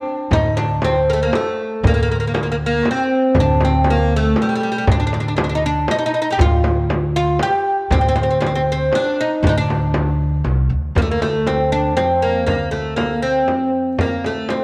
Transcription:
Already playing: D4
0.31 D2 D#4, frame drum, darbuka dum
0.57 D4, darbuka tek, frame drum
0.82 C4, darbuka tek, frame drum
1.08 A#3, darbuka ka
1.13 A3
1.23 A#3
1.33 A3, darbuka tek, frame drum
1.84 D2 A#3, darbuka dum, frame drum
1.94 A#3
2.03 A#3
2.09 A#3, darbuka tek
2.20 A#3
2.27 A#3
2.34 A#3, darbuka tek, frame drum
2.43 A#3
2.52 A#3
2.58 darbuka ka
2.66 A#3
2.83 darbuka tek, frame drum
2.91 C4
3.35 D2, darbuka dum, frame drum
3.40 D4
3.61 darbuka tek, frame drum
3.65 C4
3.84 darbuka tek, frame drum
3.90 A#3
4.12 darbuka ka
4.17 A3
4.36 darbuka tek, frame drum
4.42 G3
4.49 G3
4.55 G3
4.63 G3
4.72 G3
4.78 G3
4.87 D2, frame drum, darbuka dum
4.92 D4
5.00 D4
5.07 D4
5.13 D4, darbuka tek, frame drum
5.20 D4
5.28 D4
5.37 D4, darbuka tek, frame drum
5.44 D4
5.49 D4
5.55 D#4
5.64 D4, darbuka ka
5.88 D#4, darbuka tek, frame drum
5.99 D#4
6.06 D#4
6.14 D#4
6.22 D#4
6.30 D#4 G4
6.39 D2 F4, frame drum, darbuka dum
6.64 darbuka tek, frame drum
6.89 darbuka tek, frame drum
7.14 F4, darbuka ka
7.39 G4, darbuka tek, frame drum
7.90 D2 C4, darbuka dum, frame drum
8.01 C4
8.08 C4
8.16 C4, darbuka tek, frame drum
8.23 C4
8.30 C4
8.41 C4, darbuka tek, frame drum
8.46 C4
8.55 C4
8.66 darbuka ka
8.72 C4
8.92 D4, darbuka tek, frame drum
9.21 D#4
9.43 D2, darbuka dum, frame drum
9.47 D4 D#4
9.58 D4
9.69 darbuka tek, frame drum
9.94 darbuka tek, frame drum
10.20 darbuka ka
10.44 C2, darbuka tek, frame drum
10.69 D2
10.95 D2 A#3, frame drum
11.02 A3
11.11 A#3
11.22 A3, frame drum
11.47 C4, frame drum
11.72 D4
11.96 F2 C4, frame drum
12.22 A#3
12.46 D2 A#3, frame drum
12.71 A3, frame drum
12.96 A#3, frame drum
13.22 C4
13.47 F2, frame drum
13.98 D2 A#3, frame drum
14.24 A3, frame drum
14.49 C4, frame drum

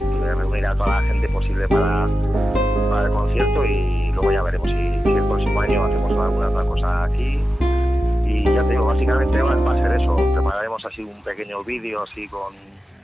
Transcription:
Already playing: G2 D3 C4 D4 G4 C5 D5
0.03 G1
0.86 A#1 A#4
1.28 G1
1.69 G#1 G#2 D#3 G#3 C4 D#4 G#4
2.25 G4
2.34 G#3 C4 D#4 F4
2.54 G#1 C5
2.75 G#3 C4 D#4 G#4
3.40 G#4
4.20 G1 G4
4.62 G1 F4
5.04 G#1 G#2 G#3 C4 F4 G4
5.46 A#4
5.67 G#1 G#3 C4 F4 G#4
5.90 G#1
6.10 G#3 C4 F4 G#4
6.73 G#1
7.60 C2 F4
8.02 A#1
8.44 C2 C3 G3 C4 D4 D#4 G4
9.07 C4 D4 D#4 G4
9.29 C2 F4
9.49 C4 D4 D#4 F4
10.18 G4

